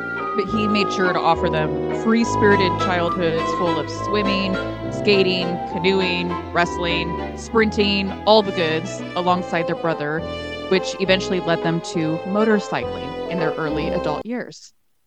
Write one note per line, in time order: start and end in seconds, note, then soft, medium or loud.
0.00 0.31 A#1 medium
0.00 0.47 C#4 medium
0.00 0.47 G4 medium
0.00 0.49 G4 medium
0.00 0.21 F6 medium
0.18 0.41 C#4 medium
0.18 0.40 A#4 medium
0.18 0.41 G5 medium
0.18 0.47 D#6 medium
0.48 1.18 G#1 medium
0.48 3.80 B3 medium
0.48 2.18 F#4 medium
0.48 1.34 G#4 medium
0.48 1.05 D#6 medium
1.06 1.27 D#4 medium
1.06 1.27 B4 medium
1.06 1.28 F#5 medium
1.06 1.12 C#6 loud
1.35 2.05 D#2 medium
1.35 1.65 D#4 medium
1.35 1.64 B5 medium
1.64 1.93 F#4 medium
1.92 2.14 D#4 medium
1.92 3.07 G#4 medium
1.92 2.14 B4 medium
1.92 2.14 F#5 medium
2.21 2.94 G#1 medium
2.21 2.95 G#1 medium
2.21 4.83 E4 medium
2.21 2.76 B5 loud
2.50 2.59 E4 medium
2.50 2.58 B4 medium
2.50 2.59 E5 medium
2.79 2.88 E4 medium
2.79 2.87 B4 medium
2.79 2.88 E5 medium
2.79 2.86 E6 loud
3.08 3.81 G#1 medium
3.08 3.82 G#1 medium
3.08 3.94 B4 medium
3.08 3.14 D6 loud
3.37 3.46 E4 medium
3.37 3.45 B4 medium
3.37 3.46 E5 medium
3.37 3.66 C6 loud
3.66 3.75 E4 medium
3.66 3.74 B4 medium
3.66 3.74 E5 medium
3.66 3.74 B5 loud
3.95 4.69 A1 medium
3.95 4.82 A3 medium
3.95 5.71 E4 medium
3.95 4.53 C6 loud
4.23 4.33 C4 medium
4.23 4.31 A4 medium
4.23 4.33 E5 medium
4.53 4.62 C4 medium
4.53 4.62 A4 medium
4.53 4.61 E5 medium
4.53 4.61 F6 loud
4.82 5.56 C2 medium
4.82 5.71 A#3 medium
4.82 5.69 G4 medium
4.82 5.44 E5 medium
5.11 5.21 C4 medium
5.11 5.19 A#4 medium
5.11 5.20 C5 medium
5.41 5.50 C4 medium
5.41 5.49 A#4 medium
5.41 5.49 C5 medium
5.41 5.73 G5 medium
5.70 6.45 F1 medium
5.70 6.45 F2 medium
5.70 6.57 C4 medium
5.70 7.49 F4 medium
5.70 6.58 F4 medium
5.70 6.29 A5 medium
6.00 6.08 E4 medium
6.00 6.08 A4 medium
6.00 6.09 C5 medium
6.28 6.38 E4 medium
6.28 6.36 A4 medium
6.28 6.37 C5 medium
6.28 6.37 C6 medium
6.59 7.35 D2 medium
6.59 9.00 B3 medium
6.59 7.50 G4 medium
6.59 7.18 B5 medium
6.88 6.98 D4 soft
6.88 6.98 F4 soft
6.88 6.96 B4 soft
7.18 7.27 D4 medium
7.18 7.27 F4 soft
7.18 7.26 B4 soft
7.18 7.26 G5 medium
7.49 8.25 E1 medium
7.49 8.24 E2 medium
7.49 8.97 E4 medium
7.49 8.82 G#4 medium
7.49 8.38 G#5 medium
7.78 7.88 B3 soft
7.78 7.87 E4 soft
7.78 7.86 B4 soft
8.07 8.17 B3 soft
8.07 8.17 E4 soft
8.07 8.15 B4 soft
8.39 9.15 B1 medium
8.39 9.15 B1 soft
8.39 8.87 D4 medium
8.39 8.81 D5 medium
8.68 8.77 B3 soft
8.68 8.77 E4 soft
8.68 8.76 B4 soft
8.84 8.99 E4 medium
8.84 8.90 E5 soft
8.98 9.07 B3 soft
8.98 9.29 D4 medium
8.98 9.08 E4 soft
8.98 9.06 B4 soft
8.98 9.30 D5 medium
9.29 10.01 A1 medium
9.29 10.01 A2 medium
9.29 9.77 C4 medium
9.29 10.14 C5 medium
9.29 9.73 C5 medium
9.74 9.90 B3 medium
9.74 9.89 B4 medium
9.88 10.18 C4 medium
9.88 10.11 A4 medium
9.88 10.10 C5 soft
9.88 10.11 C5 soft
9.88 9.97 C5 medium
10.17 10.88 E1 medium
10.17 10.89 E1 medium
10.17 10.89 E2 medium
10.17 10.76 D4 medium
10.17 11.06 A4 medium
10.17 10.76 D5 medium
10.76 10.90 C4 medium
10.76 10.98 A4 soft
10.76 10.98 C5 medium
10.76 10.99 C5 medium
10.76 11.06 C5 medium
11.06 11.77 B1 medium
11.06 11.77 B2 medium
11.06 11.92 G#3 medium
11.06 11.93 G#4 medium
11.64 11.87 G#4 medium
11.64 11.87 B4 medium
11.64 11.87 D5 medium
11.94 12.65 A1 medium
11.94 12.65 A2 medium
11.94 12.37 C4 medium
11.94 12.80 A4 medium
11.94 12.37 C5 medium
12.38 12.46 D4 medium
12.38 12.44 D5 medium
12.52 12.66 C4 medium
12.52 12.74 A4 medium
12.52 12.74 C5 medium
12.52 12.81 C5 medium
12.52 12.74 E5 soft
12.81 13.52 F1 medium
12.81 13.52 F2 medium
12.81 13.28 B3 medium
12.81 13.67 B4 medium
12.81 13.25 B4 medium
13.27 13.39 A3 medium
13.27 13.40 A4 medium
13.40 13.53 B3 medium
13.40 13.62 A4 medium
13.40 13.69 B4 medium
13.40 13.62 C5 medium
13.40 13.62 E5 medium
13.68 14.22 C2 medium
13.68 14.22 C4 medium
13.68 14.22 A4 medium
13.68 14.22 C5 medium